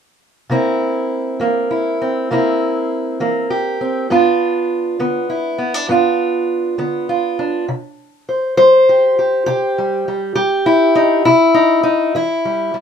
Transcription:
0.50 C3 A#3 C4 E4
1.40 E3 A#3
1.71 E4
2.02 C4
2.31 C3 A#3 C4 E4
3.20 E3 A#3
3.50 G4
3.81 C4
4.10 G2 B3 D4 F4
4.99 D3 B3
5.30 E4
5.58 B3
5.74 D4
5.88 G2 B3 D4 F4
6.78 D3 B3
7.09 F4
7.39 D4
7.68 C3
8.29 C5
8.57 G3 C5
8.89 G4
9.19 G4
9.46 C3 G4
9.78 G3
10.08 G3
10.35 G3 G4
10.66 E4
10.95 D#4
11.25 C3 E4
11.54 D#4
11.83 D#4
12.15 E3 E4
12.45 G3
12.74 G3

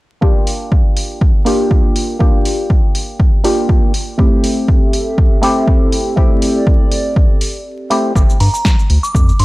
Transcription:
0.21 A#3 D4 F4 G4, kick
0.47 open hi-hat
0.72 kick
0.97 open hi-hat
1.21 kick
1.45 A#3 D4 F4 G4, open hi-hat
1.71 kick
1.96 open hi-hat
2.19 A#3 D4 F4 G4, kick
2.45 open hi-hat
2.70 kick
2.95 open hi-hat
3.20 kick
3.44 A#3 D4 F4 G4, open hi-hat
3.69 kick
3.94 open hi-hat
4.18 A3 C4 E4 G4 A4 E5, kick
4.44 open hi-hat
4.68 kick
4.93 open hi-hat
5.18 kick
5.42 A3 C4 E4 G4, open hi-hat
5.68 kick
5.92 open hi-hat
6.16 A3 C4 E4 G4 D5, kick
6.42 open hi-hat
6.67 kick
6.92 open hi-hat
7.16 kick
7.41 open hi-hat
7.90 A3 C4 E4 G4, open hi-hat
8.15 G1, kick, cabasa
8.30 cabasa
8.40 G2 A#5, open hi-hat
8.54 A#5, cabasa
8.65 kick, snare, cabasa
8.79 cabasa
8.90 D2, open hi-hat
9.03 D6, cabasa
9.15 F2, kick, cabasa
9.29 cabasa
9.39 G2 C6, open hi-hat

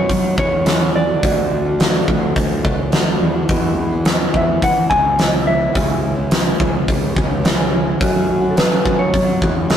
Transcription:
Already playing: C#5
0.09 F#3, kick, open hi-hat
0.36 E2 F#3 A3 C#4 F#4 C#5, kick
0.51 muted steel-string acoustic guitar stroke
0.64 F#2 C#3 F#3 A3 C#4 F#4, snare, open hi-hat
0.79 F#3 A3 C#4 F#4
0.94 F#3 A3 C#4 F#4 D5
1.07 F#3 A3 C#4 F#4
1.22 D2 D3 A3 D4 F#4, kick, open hi-hat
1.65 A3 D4 F#4
1.79 D3 A3 D4 F#4, snare, open hi-hat
2.07 D2 D3 A3 D4 F#4, kick
2.21 muted steel-string acoustic guitar stroke
2.36 D2, kick, open hi-hat
2.63 C#2 D3 A3 D4 F#4, kick
2.78 muted steel-string acoustic guitar stroke
2.91 D2 D3 A3 D4 F#4, snare, open hi-hat
3.05 A3 D4 F#4
3.19 E2 D3 A3 D4 F#4
3.34 A3 D4 F#4
3.48 E2 B2 E3 G#3 B3 E4, kick, open hi-hat
3.78 E2
3.91 E3 G#3 B3 E4
4.04 E2 B2 E3 G#3 B3 E4, snare, open hi-hat
4.33 E2 E3 G#3 B3 E4 E5, kick
4.47 muted steel-string acoustic guitar stroke
4.62 E3 F#5, kick, open hi-hat
4.89 C#2 E3 G#3 B3 E4 G#5, kick
5.04 muted steel-string acoustic guitar stroke
5.17 E2 B2 E3 G#3 B3 E4, snare, open hi-hat
5.31 E3 G#3 B3 E4
5.45 E3 G#3 B3 E4 E5
5.60 E3 G#3 B3 E4
5.73 C#2 C#3 E3 G#3 C#4 E4, kick, open hi-hat
6.16 G#3 C#4 E4
6.31 C#3 E3 G#3 C#4 E4, snare, open hi-hat
6.59 C#2 E3 G#3 C#4 E4, kick
6.74 muted steel-string acoustic guitar stroke
6.88 C#2, kick, open hi-hat
7.15 C#2 E3 G#3 C#4 E4, kick
7.29 muted steel-string acoustic guitar stroke
7.43 C#3 E3 G#3 C#4 E4, snare, open hi-hat
7.57 G#3 C#4 E4
7.72 E3 G#3 C#4 E4
7.85 G#3 C#4 E4
7.99 F#2 C#3 F#3 A3 C#4 F#4, kick, open hi-hat
8.30 F#2
8.41 F#3 A3 C#4 F#4
8.51 A4
8.55 F#2 C#3 F#3 A3 C#4 F#4 B4, snare, open hi-hat
8.84 F#2 F#3 A3 C#4 F#4, kick
8.98 C#5, muted steel-string acoustic guitar stroke
9.14 F#3, kick, open hi-hat
9.40 E2 F#3 A3 C#4 F#4, kick
9.55 muted steel-string acoustic guitar stroke
9.69 F#2 C#3 F#3 A3 C#4 F#4, snare, open hi-hat

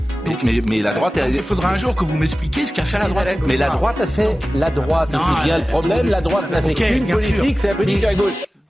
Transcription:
0.09 B3 C#4 E4 G#4
0.33 B3 C#4 E4 F#4
0.45 kick
0.68 finger snap
0.91 B3 C#4 E4 F#4
1.14 B1 F#3 B3 C#4 D#4 F#4 B4, kick, crash
1.26 muted clean electric guitar stroke
1.38 F#3 C#4 D#4 B4
1.50 B1 F#3 C#4 D#4 B4
1.61 C#2 F#3 B3 C#4 D#4 F#4 B4, snare, clap
1.73 muted clean electric guitar stroke
1.85 muted clean electric guitar stroke, kick
1.97 F#3 C#4 D#4 B4
2.08 B3 C#4 D#4 F#4, muted clean electric guitar stroke
2.20 B1, muted clean electric guitar stroke
2.32 F#3 C#4 D#4 B4, kick
2.43 C#2, muted clean electric guitar stroke
2.55 B3 C#4 D#4 F#4, snare, clap
2.67 muted clean electric guitar stroke
2.78 A#1 F#3 C#4 D#4 B4
2.90 muted clean electric guitar stroke
3.02 B1 F#3 B3 C#4 D#4 G#4 B4, kick
3.14 muted clean electric guitar stroke
3.25 F#3 C#4 D#4 B4
3.37 B1 F#3 C#4 D#4 B4
3.49 C#2 F#3 B3 C#4 D#4 G#4 B4, snare, clap
3.61 muted clean electric guitar stroke
3.72 muted clean electric guitar stroke, kick
3.84 F#3 C#4 D#4 B4
3.96 B3 C#4 D#4 F#4, muted clean electric guitar stroke
4.08 C#2, muted clean electric guitar stroke
4.19 F#3 C#4 D#4 B4, kick
4.31 B1, muted clean electric guitar stroke
4.43 B1 B3 C#4 D#4 F#4, snare, clap
4.55 muted clean electric guitar stroke
4.66 C#2 G#3 B3 C#4 F4 G#4 B4
4.78 muted clean electric guitar stroke
4.90 G#3 C#4 F4 B4, kick, closed hi-hat
5.02 muted clean electric guitar stroke, closed hi-hat
5.13 G#3 C#4 F4 B4, closed hi-hat
5.25 C#2 G#3 C#4 F4 B4, closed hi-hat
5.36 C#2 G#3 B3 C#4 F4 G#4 B4, snare, clap, closed hi-hat
5.48 muted clean electric guitar stroke
5.60 muted clean electric guitar stroke, kick, closed hi-hat
5.72 G#3 C#4 F4 B4
5.83 B3 C#4 F4 G#4, muted clean electric guitar stroke, closed hi-hat
5.95 D#2, muted clean electric guitar stroke
6.07 G#3 C#4 F4 B4, kick, closed hi-hat
6.19 C#2, muted clean electric guitar stroke
6.30 B3 C#4 F4 G#4, snare, clap, closed hi-hat
6.42 muted clean electric guitar stroke
6.54 B1 G#3 C#4 F4 B4, closed hi-hat
6.66 muted clean electric guitar stroke
6.77 C#2 G#3 B3 C#4 F4 G#4 B4, kick, closed hi-hat
6.89 muted clean electric guitar stroke, closed hi-hat
7.00 G#3 C#4 F4 B4, closed hi-hat
7.12 C#2 G#3 C#4 F4 B4, kick, closed hi-hat
7.24 C#2 G#3 B3 C#4 F4 B4, snare, clap, closed hi-hat
7.36 muted clean electric guitar stroke
7.48 muted clean electric guitar stroke, kick, closed hi-hat
7.59 G#3 C#4 F4 B4
7.71 B3 C#4 F4 G#4, muted clean electric guitar stroke, closed hi-hat, reverse cymbal
7.83 C#3, muted clean electric guitar stroke
7.94 D#2 G#3 C#4 F4 B4, kick, closed hi-hat
8.06 C#2, muted clean electric guitar stroke
8.18 B3 C#4 F4 G#4
8.42 C#5

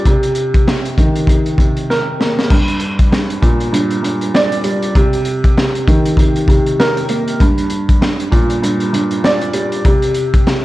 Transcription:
0.05 C3, kick, closed hi-hat
0.23 closed hi-hat
0.35 closed hi-hat
0.54 kick, closed hi-hat
0.68 C3, snare
0.85 closed hi-hat
0.98 D#3, kick, closed hi-hat
1.15 closed hi-hat
1.27 C3, kick, closed hi-hat
1.46 closed hi-hat
1.58 C3, kick, closed hi-hat
1.77 closed hi-hat
1.90 A#4, snare
2.20 A#3, snare
2.39 snare
2.50 G2, kick, crash
2.68 closed hi-hat
2.80 closed hi-hat
2.99 kick, closed hi-hat
3.12 G2, snare
3.30 closed hi-hat
3.42 A#2, kick, closed hi-hat
3.60 closed hi-hat
3.73 G2, closed hi-hat
3.91 closed hi-hat
4.03 G2, closed hi-hat
4.21 closed hi-hat
4.35 D5, snare
4.52 closed hi-hat
4.64 G3, closed hi-hat
4.83 closed hi-hat
4.95 C3, kick, closed hi-hat
5.13 closed hi-hat
5.25 closed hi-hat
5.44 kick, closed hi-hat
5.57 C3, snare
5.75 closed hi-hat
5.87 D#3, kick, closed hi-hat
6.05 closed hi-hat
6.17 C3, kick, closed hi-hat
6.36 closed hi-hat
6.48 C3, kick, closed hi-hat
6.66 closed hi-hat
6.80 A#4, snare
6.97 closed hi-hat
7.09 A#3, closed hi-hat
7.28 closed hi-hat
7.40 G2, kick, closed hi-hat
7.58 closed hi-hat
7.70 closed hi-hat
7.89 kick, closed hi-hat
8.01 G2, snare
8.20 closed hi-hat
8.31 A#2, kick, closed hi-hat
8.50 closed hi-hat
8.62 G2, closed hi-hat
8.80 closed hi-hat
8.93 G2, closed hi-hat
9.11 closed hi-hat
9.24 D5, snare
9.41 closed hi-hat
9.53 G3, closed hi-hat
9.72 closed hi-hat
9.85 C3, kick, closed hi-hat
10.02 closed hi-hat
10.14 closed hi-hat
10.34 kick, closed hi-hat
10.47 C3, snare

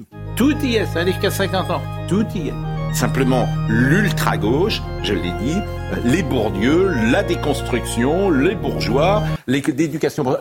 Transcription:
0.14 G#1 G#2
0.27 D#3
0.40 D#4
0.53 G#4
0.67 C5
0.80 G#5
0.93 D#5
1.06 G#5
1.19 D#5
1.32 G#5
1.46 D#5
1.58 G#5
1.71 C5
1.84 G#4
1.97 D#4
2.10 D#3
2.23 D#1 D#2
2.37 A#2
2.50 D#4
2.64 G4
2.77 C#5
2.89 A#5
3.03 D#5
3.16 G5
3.29 D#5
3.42 G5
3.55 D#5
3.68 A#5
3.81 C#5
3.94 G4
4.07 D#4
4.20 A#2
4.33 F1 F2
4.47 C3
4.60 C4
4.73 F4
4.86 C5
4.99 G#5
5.12 C5
5.25 F5
5.38 C5
5.52 F5
5.65 C5
5.78 G#5
5.91 C5
6.04 F4
6.17 C4
6.29 C3
6.41 A#1 A#2
6.54 F3
6.67 C#4
6.80 F4
6.93 A#4
7.06 G#5
7.19 C#5
7.33 F5
7.46 C#5
7.58 F5
7.72 C#5
7.85 G#5
7.97 A#4
8.11 F4
8.24 C#4
8.37 F3
8.49 D#1 D#2
8.63 A#2
8.76 C#4
8.89 F4
9.02 C5
9.15 G5
9.28 C#5

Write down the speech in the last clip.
Tout y est, ça allait jusqu'à 50 ans. Tout y est. Simplement, l'ultra-gauche, je l'ai dit, euh, les Bourdieu, la déconstruction, les bourgeois, l'éducation.